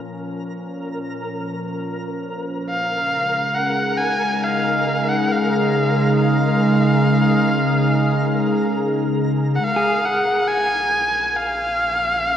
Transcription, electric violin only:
2.69 3.56 F5 medium
3.54 3.99 F#5 medium
3.97 4.45 G#5 medium
4.43 5.10 F5 medium
5.09 5.33 F#5 medium
5.31 6.16 F5 medium
6.16 8.73 F5 medium
9.56 9.65 F#5 medium
9.64 10.06 F5 medium
10.05 10.49 F#5 medium
10.48 11.37 G#5 loud
11.36 12.37 F5 loud

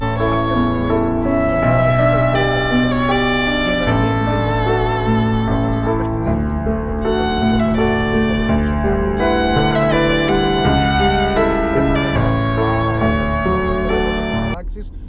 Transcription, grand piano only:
0.00 1.58 A1 soft
0.00 0.40 C#4 soft
0.19 0.51 E4 soft
0.19 0.51 A4 soft
0.54 1.11 E2 soft
0.90 1.22 E4 soft
0.90 1.22 A4 soft
1.25 1.62 C#4 soft
1.62 3.83 B1 soft
1.98 2.57 D4 soft
2.34 2.67 G4 soft
2.71 3.32 B2 soft
3.09 3.44 G4 soft
3.47 3.87 D4 soft
3.86 5.43 A1 soft
4.27 4.91 D4 soft
4.66 5.03 F#4 soft
4.66 5.03 A4 soft
5.06 5.47 A2 soft
5.47 6.25 A1 soft
5.86 6.23 E4 soft
5.86 6.23 A4 soft
6.26 8.44 D2 soft
6.66 7.27 A3 soft
7.05 7.38 F#4 soft
7.05 7.38 A4 soft
7.41 7.99 A2 soft
7.78 8.10 F#4 soft
7.78 8.10 A4 soft
8.13 8.49 A3 soft
8.49 10.60 D2 soft
8.84 9.42 G3 soft
9.20 9.53 E4 soft
9.20 9.53 B4 soft
9.56 10.14 D3 soft
9.92 10.24 E4 soft
9.92 10.25 B4 soft
10.28 10.64 G3 soft
10.64 12.11 C#2 soft
10.99 11.59 G3 soft
11.36 11.71 E4 soft
11.36 11.71 A4 soft
11.75 12.15 C#3 soft
12.15 12.98 A1 soft
12.57 12.96 E4 soft
12.57 12.97 A4 soft
13.01 14.54 D2 soft
13.45 14.15 F#3 soft
13.90 14.28 F#4 soft
13.90 14.28 A4 soft
14.32 14.54 A2 soft

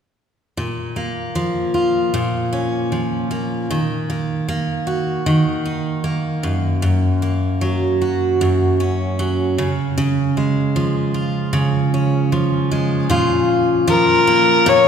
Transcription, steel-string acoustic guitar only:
0.57 2.12 A#2 medium
0.96 3.30 A#3 soft
1.35 2.91 F3 medium
1.74 3.78 F4 soft
2.14 3.78 A#2 medium
2.53 3.78 C#4 soft
2.92 3.70 F3 soft
3.31 4.09 A#3 soft
3.71 5.25 D#3 medium
4.10 4.48 A#3 soft
4.49 6.04 A#3 medium
4.87 8.01 F#4 soft
5.26 6.52 D#3 medium
5.66 6.52 D#4 soft
6.04 7.22 A#3 soft
6.43 6.81 F#2 medium
6.82 8.40 F#2 medium
7.22 9.65 A#3 soft
7.61 9.18 F#3 medium
8.02 9.66 F#4 soft
8.41 9.66 F#2 medium
8.80 11.93 C#4 soft
9.19 9.66 F#3 medium
9.58 9.96 C#3 medium
9.98 11.52 C#3 medium
10.37 12.70 G#3 soft
10.76 12.32 F3 medium
11.14 13.10 F4 soft
11.53 13.09 C#3 medium
11.94 14.88 C#4 soft
12.32 13.87 F3 soft
12.71 13.18 G#3 soft
13.10 14.65 A#2 medium
13.10 14.88 F4 medium
13.88 14.88 F3 medium
14.27 14.88 A#3 medium
14.66 14.88 A#2 medium

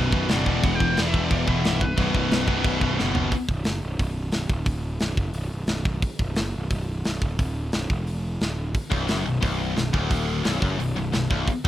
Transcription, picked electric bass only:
0.00 0.11 B0 medium
0.13 0.28 B0 medium
0.31 0.46 F#1 loud
0.46 0.62 E1 medium
0.63 0.79 E1 loud
0.80 0.95 E1 medium
0.98 1.28 E1 medium
1.31 1.46 E1 medium
1.48 1.63 E1 loud
1.64 1.95 C1 medium
1.98 2.13 B0 loud
2.14 2.30 B0 medium
2.31 2.62 B0 medium
2.65 2.80 B0 medium
2.82 2.97 B0 medium
3.01 3.30 F#1 medium
3.49 3.65 B0 medium
3.66 3.82 F#1 medium
3.83 3.98 B0 medium
3.99 4.31 B0 medium
4.33 4.49 B0 medium
4.50 4.97 D1 medium
5.01 5.17 B0 medium
5.18 5.32 F#1 medium
5.33 5.50 B0 medium
5.51 5.67 B0 medium
5.67 5.84 B0 medium
5.85 6.01 B0 loud
6.19 6.36 B0 medium
6.38 6.53 F#1 medium
6.56 6.70 B0 medium
6.71 7.03 B0 medium
7.06 7.21 B0 medium
7.22 7.38 D1 loud
7.39 7.71 D1 loud
7.73 7.89 B0 medium
7.90 8.38 E1 medium
8.41 8.73 D1 medium
8.91 9.08 B0 medium
9.09 9.25 F#1 medium
9.27 9.42 B0 medium
9.43 9.75 B0 medium
9.78 9.94 B0 medium
9.94 10.42 D1 loud
10.46 10.62 B0 medium
10.62 10.79 F#1 medium
10.81 10.96 B0 medium
10.97 11.13 B0 medium
11.14 11.30 B0 medium
11.31 11.47 B0 medium
11.65 11.68 B0 loud

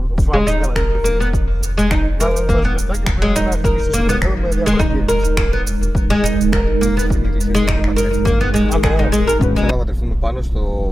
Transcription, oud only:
0.33 0.46 G#3 medium
0.47 0.62 D#4 medium
0.76 1.03 A#4 medium
1.04 1.18 A#3 medium
1.20 1.28 B3 medium
1.77 1.90 G#3 medium
1.91 2.06 D#4 medium
2.20 2.48 A#4 medium
2.49 2.63 A#3 medium
2.65 2.72 B3 medium
3.22 3.35 G#3 medium
3.36 3.50 D#4 medium
3.65 3.92 A#4 medium
3.93 4.07 A#3 medium
4.09 4.16 B3 medium
4.66 4.79 G#3 medium
4.79 4.94 D#4 loud
5.08 5.36 A#4 medium
5.38 5.51 A#3 medium
5.53 5.60 B3 medium
6.10 6.23 G#3 loud
6.24 6.38 D#4 medium
6.53 6.80 A#4 medium
6.81 6.95 A#3 medium
6.97 7.05 B3 medium
7.55 7.67 G#3 medium
7.68 7.83 D#4 medium
7.96 8.24 A#4 medium
8.25 8.39 A#3 medium
8.41 8.48 B3 medium
8.54 8.68 G#3 medium
8.83 8.98 G#4 medium
8.99 9.06 D#4 medium
9.12 9.26 G#3 medium
9.27 9.35 A#4 medium
9.56 9.69 G#3 medium

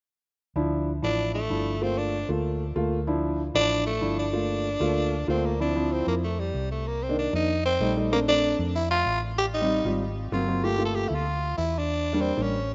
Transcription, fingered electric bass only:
0.56 1.00 D2 medium
1.03 1.47 A1 medium
1.50 2.23 G1 medium
2.29 2.73 D2 medium
2.76 3.49 D2 medium
3.54 3.99 A1 medium
4.02 4.75 G1 medium
4.80 5.25 D2 medium
5.28 6.01 D2 medium
6.07 6.51 F2 medium
6.54 7.27 C2 medium
7.33 7.77 F2 medium
7.80 8.53 A#1 medium
8.59 9.03 F2 medium
9.06 9.79 A1 medium
9.85 10.29 G#1 medium
10.32 11.05 G1 medium
11.10 11.55 D2 medium
11.58 12.31 E2 medium
12.37 12.75 A1 medium

